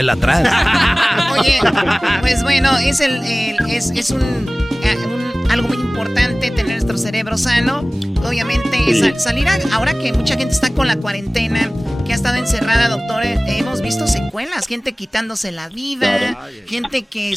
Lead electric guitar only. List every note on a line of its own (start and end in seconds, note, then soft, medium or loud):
0.23 0.70 G5 medium
0.74 0.96 F5 medium
0.98 1.49 F5 medium
1.48 1.74 D#5 medium
1.73 1.98 G5 medium
1.98 3.92 F5 medium
4.48 4.93 A#4 medium
4.96 5.42 C5 medium
5.46 5.69 A#4 medium
5.71 5.94 G#4 medium
5.95 6.65 C5 medium
8.41 8.87 C#5 medium
8.92 9.37 D#5 loud
9.41 9.65 C#5 medium
9.65 9.89 C5 medium
9.91 10.61 D#5 medium
12.37 12.83 E5 medium
12.85 13.31 F5 medium
13.36 13.60 E5 medium
13.61 13.84 D5 medium
13.85 14.31 F5 medium